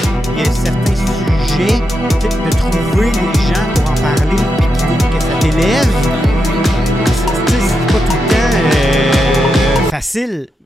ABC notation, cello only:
X:1
M:4/4
L:1/16
Q:1/4=145
K:Em
V:1 name="Cello" clef=bass
G, B,, B,, A, B,, B,, z B,, B,, G, B,, B,, E, B,, D, B,, | B, E, E, B, E, E, z E, E, B, E, E, G, E, F, E, | G, B,, B,, A, B,, B,, z B,, B,, G, B,, B,, E, B,, D, B,, | B, E, E, B, E, E, z E, E, B, E, E, A, E, G, E, |
G, B,, B,, A, B,, B,, z B,, B,, G, B,, B,, E, B,, D, B,, | B, E, E, B, E, E, z E, E, B, E, E, G, E, F, E, |]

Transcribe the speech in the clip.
y y a certains sujets. de trouver les gens pour en parler puis que ça Ah ouais, t'élève. big time, big time. là, C'est Ouais. pas tout le temps euh, facile,